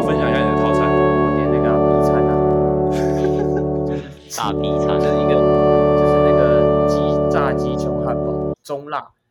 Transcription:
X:1
M:3/4
L:1/8
Q:1/4=42
K:D
V:1 name="Cornet"
c2 d2 z2 | d6 |]
V:2 name="French horn section"
F2 F3 z | F6 |]
V:3 name="Euphonium"
A,2 A,3 z | A,6 |]
V:4 name="Trombone" clef=bass
F,2 F,3 z | F,6 |]
V:5 name="Tuba" clef=bass
D,,4- D,, z | D,,6 |]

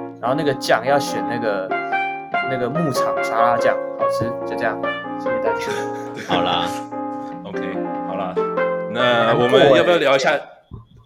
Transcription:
X:1
M:4/4
L:1/16
Q:1/4=144
K:Bbmix
V:1 name="Steel pan"
z16 | f2 g4 f4 e2 _d2 f2 | _d2 c4 d8 =d2- | d2 c2 B2 A6 z4 |
z16 | =A2 c4 d2 e2 d6 |]
V:2 name="Grand piano"
z2 [CDA]4 z2 [CDA] z [CDA] [CDA]3 z2 | [_DFG]4- [DFG] z2 [DFG]3 z2 [DFG] z [DFG]2- | [_DFG] z [DFB]4 z2 [DFB] z [DFB] [DFB]3 z2 | [CDA]4- [CDA] z2 [CDA]3 z2 [CDA] z [CDA]2- |
[CDA] z [CDA]4 z2 [CDG] z [CDF] [CDA]3 z2 | [=A,EG]4- [A,EG] z2 [A,EG]3 z2 [A,EF] z [A,EF]2 |]
V:3 name="Upright bass" clef=bass
B,,,6 F,,6 E,,4- | E,,6 G,,6 E,,4- | E,,6 B,,,6 B,,,4- | B,,,6 B,,6 B,,4- |
B,,6 F,,6 F,,4- | F,,6 C,,6 F,,4 |]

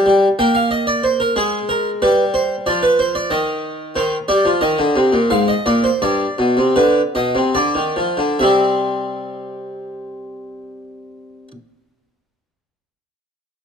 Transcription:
X:1
M:3/4
L:1/16
Q:1/4=82
K:Gphr
V:1 name="Harpsichord"
z2 g f e d c B A2 B2 | =B2 c2 d B c d e4 | c2 d2 e4 f e d c | d4 =B2 e2 d4 |
[G,C=e]12- | [G,C=e]12 |]
V:2 name="Harpsichord" clef=bass
G,2 B,6 A,4 | G,4 F,4 E,4 | E,2 G, F, E, D, C, B,, A,,2 B,,2 | G,,2 =B,, C, D,2 B,, C, D, E, F, D, |
C,12- | C,12 |]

